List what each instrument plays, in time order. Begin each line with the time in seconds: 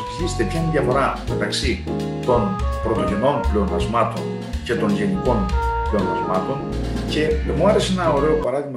Already playing: muted trumpet B4
0.06 muted upright bass stroke, ride
0.19 upright bass F#1, ride
0.23 muted trumpet F#4
0.55 hi-hat pedal, ride
0.78 upright bass C2, grand piano D#3 G#3 C#4 F#4
0.91 upright bass G#1, ride
1.15 snare
1.27 upright bass A#2, grand piano F3 A#3 D#4 G#4, hi-hat pedal, ride
1.50 ride
1.63 upright bass D#2, ride
1.86 grand piano D#3 G#3 C#4 F4, ride
1.99 hi-hat pedal, ride
2.23 muted trumpet G#4, ride
2.35 upright bass A#2
2.59 muted trumpet C#5, kick, ride
2.72 hi-hat pedal
2.83 upright bass G#2
2.95 upright bass F2, grand piano C#3 F#3 B3 D#4, muted trumpet D#5, ride
3.07 upright bass G#2, muted trumpet C#5, ride
3.34 muted trumpet A#4
3.44 upright bass D2, hi-hat pedal, ride
3.48 muted trumpet F4
3.67 grand piano F#3 B3 F4 G#4, ride
3.80 upright bass A#2, ride
4.16 grand piano F#3 B3 F4 G#4, hi-hat pedal, ride
4.41 snare
4.52 upright bass D#2, ride
4.76 grand piano D#3 G#3 C#4 F4
4.89 hi-hat pedal, ride
5.13 upright bass C#2, muted trumpet G#4
5.25 upright bass A#1, muted trumpet G#4, ride
5.49 muted trumpet A#4, kick, ride
5.62 hi-hat pedal
5.85 upright bass D2, ride
5.90 muted trumpet C#5
5.97 upright bass G#1, grand piano E3 A3 D4 F#4, ride
6.02 muted trumpet A#4
6.22 grand piano D#3 G#3 C#4 F4, muted trumpet G#4
6.34 hi-hat pedal, ride
6.58 grand piano D#3 G#3 C#4 F4, muted upright bass stroke
6.69 upright bass A#1, snare
6.83 snare
6.95 snare
7.07 grand piano D#3 G#3 C#4 F4, snare, hi-hat pedal
7.31 muted upright bass stroke, kick, crash
7.43 upright bass C#2, grand piano C#3 F#3 B3
7.47 grand piano F4
7.55 snare
7.68 snare
7.79 upright bass B1, hi-hat pedal, ride
8.04 grand piano C#3 F#3 B3 F4, muted trumpet B4, ride
8.16 upright bass G#1, muted trumpet C#5, ride